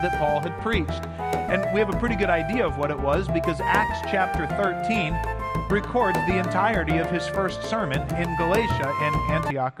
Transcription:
Already playing: upright bass C2, flute G5
0.13 grand piano G3 G4 A#4, high bongo, high conga
0.28 upright bass G2, high bongo, high conga
0.43 grand piano G3 G4 A#4, high bongo, high conga
0.58 upright bass F2, grand piano G3 G4 A#4, high bongo, high conga
0.73 upright bass E2, high bongo, low bongo, high conga
0.88 grand piano E3 E4 E5, high conga
1.03 high bongo, high conga
1.18 grand piano G#3 G#4 B4, flute F#5, high conga
1.33 high bongo, high conga
1.48 upright bass B1, grand piano E3 E4 E5, flute D5, high conga
1.63 grand piano E3 E4 E5, flute E5, high bongo, high conga
1.78 grand piano G#3 G#4 B4, flute E5, high conga
1.92 upright bass A1, flute E5, high bongo, low bongo, high conga
2.08 grand piano E3 E4 E5, flute G5, high conga
2.23 grand piano E3 E4 E5, high bongo, high conga
2.38 high bongo, high conga
2.53 grand piano G3 G4 A4, high bongo, high conga
2.68 upright bass E2, high bongo, high conga
2.83 grand piano G3 G4 A4, high bongo, high conga
2.98 upright bass D2, grand piano G3 G4 A4, high bongo, high conga
3.13 upright bass C2, high bongo, low bongo, high conga
3.29 grand piano E3 E4 E5, high conga
3.44 flute C6, high bongo, high conga
3.59 grand piano G3 G4 A#4, flute A#5, high conga
3.74 high bongo, high conga
3.88 upright bass E2, grand piano E3 E4 E5, flute A5, high conga
4.00 flute A5, high bongo
4.04 grand piano E3 E4 E5, flute G5, high conga
4.20 grand piano G3 G4 A#4, flute G5, high conga
4.34 upright bass D2, high bongo, low bongo, high conga
4.49 grand piano F3 F4 F5, flute E5, high conga
4.64 grand piano F3 F4 F5, flute F5, high bongo, high conga
4.79 high bongo, high conga
4.94 grand piano A3 A4 C5, high bongo, high conga
5.09 upright bass A1, flute A5, high bongo, high conga
5.24 grand piano A3 A4 C5, flute A5, high bongo, high conga
5.39 upright bass G1, grand piano A3 A4 C5, flute C6, high bongo, high conga
5.54 upright bass A1, high bongo, low bongo, high conga
5.70 grand piano D3 D4 D5, high conga
5.84 high bongo, high conga
5.99 grand piano G3 G4 A4, flute A5, high conga
6.14 high bongo, high conga
6.29 upright bass A2, grand piano D3 D4 D5, flute F5, high conga
6.44 grand piano D3 D4 D5, flute E5, high bongo, high conga
6.60 grand piano G3 G4 A4, high conga
6.74 upright bass D2, flute E5, high bongo, low bongo, high conga
6.89 grand piano F3 F4 F5, flute D5, high conga
7.04 grand piano F3 F4 F5, high bongo, high conga
7.19 high bongo, high conga
7.33 grand piano A3 A4 C5, high bongo, high conga
7.48 upright bass A1, high bongo, high conga
7.63 grand piano A3 A4 C5, high bongo, high conga
7.78 upright bass A#1, grand piano A3 A4 C5, high conga
7.94 upright bass C2, flute F5, low bongo, high conga
8.08 grand piano E3 E4 E5, flute G5, low bongo, high conga
8.25 flute A5, high bongo, high conga
8.39 grand piano A#3 A#4 A#5, high bongo, high conga
8.54 flute A#5, high bongo, high conga
8.69 upright bass G2, grand piano E4 E5 E6, high bongo, high conga, low conga
8.84 flute C6, high bongo, high conga
8.99 grand piano A#3 A#4 A#5, high conga
9.13 upright bass A#1, high bongo, low bongo, high conga
9.29 grand piano D4 D5 D6, high bongo, high conga
9.43 grand piano D3 D4 D5, flute A5, high bongo, high conga

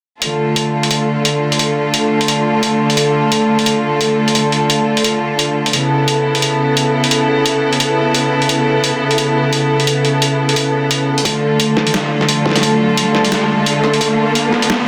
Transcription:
0.22 string section D3 A3 F4 A4, closed hi-hat
0.56 closed hi-hat
0.83 closed hi-hat
0.91 closed hi-hat
1.25 closed hi-hat
1.52 closed hi-hat
1.59 closed hi-hat
1.94 closed hi-hat
2.21 closed hi-hat
2.28 closed hi-hat
2.63 closed hi-hat
2.90 closed hi-hat
2.97 closed hi-hat
3.32 closed hi-hat
3.59 closed hi-hat
3.66 closed hi-hat
4.01 closed hi-hat
4.28 closed hi-hat
4.35 closed hi-hat
4.52 closed hi-hat
4.70 closed hi-hat
4.97 closed hi-hat
5.04 closed hi-hat
5.39 closed hi-hat
5.66 closed hi-hat
5.73 string section C#3 B3 E4 A4, closed hi-hat
6.08 closed hi-hat
6.35 closed hi-hat
6.42 closed hi-hat
6.77 closed hi-hat
7.04 closed hi-hat
7.11 closed hi-hat
7.46 closed hi-hat
7.73 closed hi-hat
7.80 closed hi-hat
8.14 closed hi-hat
8.42 closed hi-hat
8.49 closed hi-hat
8.84 closed hi-hat
9.11 closed hi-hat
9.18 closed hi-hat
9.53 closed hi-hat
9.80 closed hi-hat
9.87 closed hi-hat
10.05 closed hi-hat
10.22 closed hi-hat
10.49 closed hi-hat
10.56 closed hi-hat
10.91 closed hi-hat
11.18 closed hi-hat
11.25 string section D3 A3 F4 A4, kick, closed hi-hat, riser
11.60 closed hi-hat
11.77 kick, snare
11.87 closed hi-hat
11.94 snare, closed hi-hat
12.21 snare
12.29 closed hi-hat
12.46 kick, snare
12.49 snare
12.52 snare
12.56 snare, closed hi-hat
12.57 snare
12.60 kick, snare, closed hi-hat
12.97 closed hi-hat
13.15 snare
13.25 closed hi-hat
13.32 snare, closed hi-hat
13.66 closed hi-hat
13.84 snare
13.94 closed hi-hat
14.01 kick, closed hi-hat
14.35 closed hi-hat
14.52 kick, snare
14.62 closed hi-hat
14.70 snare

